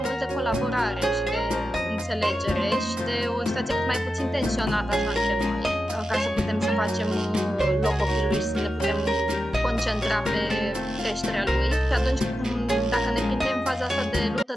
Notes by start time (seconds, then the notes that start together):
Already playing: D#2
0.04 F#4 A#4, muted nylon-string guitar stroke, high bongo, high conga, maracas
0.29 A#3 C#4 F#4 C#5, high bongo, high conga, maracas
0.52 A#1 D#3 A#3 C#4 F#4, high bongo, low bongo, high conga, maracas
0.77 A#3 C#4 F#4 A#4, high bongo, maracas
1.01 F3 A#3 C#4 F4 G#4 C5, high bongo, high conga, maracas
1.26 C#4 F4 A#4 C5, high conga, maracas
1.50 F3 A#3 C#4 F4 A#4 C5, high bongo, high conga, maracas
1.74 F2 D#5, high bongo, high conga, maracas
1.98 F4, muted nylon-string guitar stroke, high bongo, high conga, maracas
2.22 C#4 F4 A#4 C5 C#5, high bongo, high conga, maracas
2.47 F2 F3 A#3 C#4 F4 C5, high bongo, low bongo, high conga, maracas
2.56 C5
2.72 C#4 D#4 F4 C5, high bongo, high conga, maracas
2.97 C3 D#3 A3 C4 F4, high bongo, high conga, maracas
3.21 A3 C4 F4 C5, high conga, maracas
3.46 C3 D#3 A3 C4 F4, high bongo, high conga, maracas
3.69 F2 D#4 A#4, high bongo, maracas
3.94 A4, muted nylon-string guitar stroke, high bongo, high conga, maracas
4.18 A3 C4 F4 D#5, high bongo, high conga, maracas
4.42 A#1 C3 D#3 A3 C4 F4, high bongo, high conga, maracas
4.59 low conga
4.67 A3 C4 F4 G#4, low bongo, maracas
4.75 low conga
4.91 F3 G#3 C#4 F4 G#4, high bongo, high conga, long guiro, maracas
5.15 G#3 C#4 F4 A#4, high conga, maracas
5.39 F3 G#3 C#4 G#4, high bongo, high conga, short guiro, maracas
5.43 F4
5.64 F2 D#5, high conga, short guiro, maracas
5.88 F4, muted nylon-string guitar stroke, high bongo, high conga, long guiro, maracas
6.13 G#3 C#4 F4 G#4 C#5, high bongo, high conga, maracas
6.37 F#2 F3 G#3 C#4 F4, high bongo, low bongo, high conga, short guiro, maracas
6.61 G#3 C#4 F4 A#4, high conga, short guiro, maracas
6.85 F#3 A#3 D#4 F#4, high bongo, high conga, long guiro, maracas
7.11 A#3 D#4 F#4 A#4, high conga, maracas
7.34 F#3 A#3 D#4 F#4, high bongo, high conga, short guiro, maracas
7.58 C#2 C#4 C5, high bongo, short guiro, maracas
7.82 F#4 A#4, muted nylon-string guitar stroke, high bongo, high conga, long guiro, maracas
7.91 G#4
7.99 A#4
8.07 A#3 D#4 F#4 C#5, high bongo, high conga, maracas
8.31 D#2 F#3 A#3 D#4 F#4, high bongo, low bongo, high conga, short guiro, maracas
8.55 A#3 D#4 F#4 A#4, high conga, short guiro, maracas
8.80 D#3 G3 C#4 G4, high bongo, high conga, long guiro, maracas
8.84 G4
9.04 G3 C#4 G4 A#4, high conga, maracas
9.28 D#3 G3 C#4 G4 A#4, high bongo, high conga, short guiro, maracas
9.52 A#1 D#5, high bongo, high conga, short guiro, maracas
9.77 G4 D#5, muted nylon-string guitar stroke, high bongo, high conga, long guiro, maracas
10.01 G3 C#4 G4 A#4 C#5, high bongo, high conga, maracas
10.25 F1 D#3 G3 C#4 G4 A#4, high bongo, low bongo, high conga, short guiro, maracas
10.50 G3 C4 C#4 G4 A4, high bongo, high conga, short guiro, maracas
10.74 C3 D#3 A3 C4 F4, high bongo, long guiro, maracas
10.98 A3 C4 F4, high conga, maracas
11.23 C3 D#3 A3 C4 F4, high bongo, high conga, short guiro, maracas
11.47 C2 C4 A#4, high bongo, short guiro, maracas
11.71 D#4 A4, muted nylon-string guitar stroke, high bongo, high conga, long guiro, maracas
11.96 A3 C4 F4 C5, high bongo, high conga, maracas
12.20 A#1 C3 D#3 A3 C4 F4, high bongo, low bongo, high conga, short guiro, maracas
12.44 A3 C4 F4 G#4, high bongo, high conga, short guiro, maracas
12.69 F3 G#3 C#4 F4 G#4, high bongo, high conga, long guiro, maracas
12.93 G#3 C#4 F4 A#4, high conga, maracas
13.17 F3 G#3 C#4 F4 G#4, high bongo, high conga, short guiro, maracas
13.40 F2 D#5, high bongo, high conga, short guiro, maracas
13.66 F4, muted nylon-string guitar stroke, high bongo, high conga, long guiro, maracas
13.90 G#3 C#4 F4 G#4 C#5, high bongo, high conga, maracas
14.14 D#2 F3 G#3 C#4 F4, high bongo, low bongo, high conga, short guiro, maracas
14.38 C#4 A#4, high bongo, short guiro, maracas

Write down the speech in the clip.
mult de colaborare și de înțelegere și de o situație cât mai puțin tensionată așa între noi, uh, ca să putem să facem uh, loc copilului și să ne putem concentra pe creșterea lui. Și atunci, mm, dacă ne prindem în faza asta de luptă